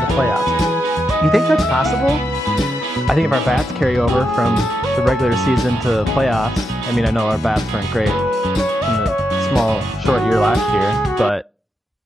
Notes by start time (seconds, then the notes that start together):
Already playing: A4
0.01 F#4 F#5
0.08 E2 F#3 G#3 B3 D#4 E4 F#4 G#4 B4 F#5 G#5 D#6, kick, closed hi-hat
0.22 muted clean electric guitar stroke
0.35 muted clean electric guitar stroke, open hi-hat
0.46 E2 G#3 D#4 F#4 B4, closed hi-hat
0.58 E3 B4, muted clean electric guitar stroke, kick, snare, closed hi-hat, tambourine
0.71 muted clean electric guitar stroke
0.83 G#3 D#4 F#4 B4, open hi-hat
0.96 E2, muted clean electric guitar stroke, closed hi-hat
1.08 G#3 D#4 F#4 B4 D#5, kick, closed hi-hat
1.21 E2, muted clean electric guitar stroke
1.33 E3, muted clean electric guitar stroke, open hi-hat
1.45 G#3 D#4 F#4 B4, closed hi-hat
1.58 E2 E5, muted clean electric guitar stroke, kick, snare, closed hi-hat, tambourine
1.69 G#3 D#4 F#4 B4
1.82 C#2 E3 B3 C#4 D#4 E4 G#4 B4 C#5 F#5 B5 E6, open hi-hat
1.95 muted clean electric guitar stroke, closed hi-hat
2.07 C#2 B3 E4 G#4 B4, kick, closed hi-hat
2.20 muted clean electric guitar stroke
2.33 muted clean electric guitar stroke, open hi-hat
2.45 G#2 B3 E4 G#4 B4, closed hi-hat
2.57 C#3, muted clean electric guitar stroke, kick, snare, closed hi-hat, tambourine
2.70 muted clean electric guitar stroke
2.82 B3 E4 G#4 B4, open hi-hat
2.95 B2, muted clean electric guitar stroke, snare, closed hi-hat
3.07 muted clean electric guitar stroke, kick, closed hi-hat
3.20 G#2, muted clean electric guitar stroke
3.32 E3 B3 C#4 D#4 E4 G#4 B4, open hi-hat
3.44 C#2 B3 E4 G#4 B4, closed hi-hat
3.57 muted clean electric guitar stroke, kick, snare, tambourine
3.70 muted clean electric guitar stroke, high tom
3.82 F1, mid tom
3.95 muted clean electric guitar stroke, floor tom
4.05 F#1 E3 F#3 A3 C#4 E4 F#4 G#4 G#5 E6, kick, closed hi-hat
4.09 G#4
4.20 muted clean electric guitar stroke, closed hi-hat
4.32 muted clean electric guitar stroke, open hi-hat
4.45 F#2 E3 A3 C#4 G#4, closed hi-hat
4.56 A4, muted clean electric guitar stroke, kick, snare, tambourine
4.70 E3 A3 C#4 G#4, closed hi-hat
4.82 F#1 E3 A3 C#4 G#4 C#5, open hi-hat
4.94 muted clean electric guitar stroke, closed hi-hat
5.07 A4, muted clean electric guitar stroke, kick, closed hi-hat
5.19 F#1, muted clean electric guitar stroke, closed hi-hat
5.31 F#2 E3 A3 C#4 G#4, open hi-hat
5.43 E3 A3 C#4 G#4, closed hi-hat
5.57 kick, snare, tambourine
5.68 F#1 E3 A3 C#4 G#4, closed hi-hat
5.81 F#1 E3 A3 C#4 G#4, open hi-hat
5.94 G1, muted clean electric guitar stroke, closed hi-hat
6.05 G#1 F#3 G#3 B3 D#4 G#4 F#5 G#5 B5, kick, closed hi-hat
6.18 muted clean electric guitar stroke, closed hi-hat
6.31 G#1, muted clean electric guitar stroke, open hi-hat
6.44 F#3 B3 D#4 G#4, closed hi-hat
6.56 muted clean electric guitar stroke, kick, snare, tambourine
6.69 B1 F#3 B3 D#4 G#4, closed hi-hat
6.81 F#3 B3 D#4 G#4, open hi-hat
6.93 C#2, muted clean electric guitar stroke, closed hi-hat
7.06 muted clean electric guitar stroke, kick, closed hi-hat
7.18 F#3 B3 D#4 G#4, closed hi-hat
7.30 D#2, muted clean electric guitar stroke, open hi-hat
7.43 muted clean electric guitar stroke, closed hi-hat
7.56 B1, muted clean electric guitar stroke, kick, snare, tambourine
7.68 F#3 B3 D#4 G#4, closed hi-hat
7.81 F1 F#3 B3 D#4 G#4, open hi-hat
7.94 muted clean electric guitar stroke, closed hi-hat
8.04 F#1 E3 F#3 A3 C#4 E4 G#4 B4 E5 F#5, kick, closed hi-hat
8.19 muted clean electric guitar stroke, closed hi-hat
8.31 muted clean electric guitar stroke, open hi-hat
8.43 F#2 E3 A3 C#4 G#4, closed hi-hat
8.55 C#5, muted clean electric guitar stroke, kick, snare, tambourine
8.68 E3 A3 C#4 G#4, closed hi-hat
8.81 F#1 E3 A3 C#4 G#4 E5, open hi-hat
8.93 muted clean electric guitar stroke, closed hi-hat
9.06 C#5, muted clean electric guitar stroke, kick, closed hi-hat
9.18 F#1, muted clean electric guitar stroke, closed hi-hat
9.30 F#2 E3 A3 C#4 G#4, open hi-hat
9.43 E3 A3 C#4 G#4, closed hi-hat
9.55 muted clean electric guitar stroke, kick, snare, tambourine
9.67 F#1 E3 A3 C#4 G#4, closed hi-hat
9.81 F#1 E3 A3 C#4 G#4, open hi-hat
9.93 G1, muted clean electric guitar stroke, closed hi-hat
10.04 G#1 F#3 G#3 B3 D#4 G#4 F#5 B5, kick, closed hi-hat
10.09 F#4
10.18 muted clean electric guitar stroke, closed hi-hat
10.31 G#1, muted clean electric guitar stroke, open hi-hat
10.42 F#3 B3 D#4 G#4, closed hi-hat
10.55 G#4, muted clean electric guitar stroke, kick, snare, tambourine
10.68 B1 F#3 B3 D#4 G#4, closed hi-hat
10.80 F#3 B3 D#4 G#4, open hi-hat
10.92 C#2, muted clean electric guitar stroke, snare, closed hi-hat
11.05 F#4, muted clean electric guitar stroke, kick, closed hi-hat
11.17 F#3 B3 D#4 G#4, closed hi-hat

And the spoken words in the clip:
the playoffs. You think that's possible? I think if our bats carry over from the regular season to playoffs, I mean, I know our bats weren't great in the small short year last year, but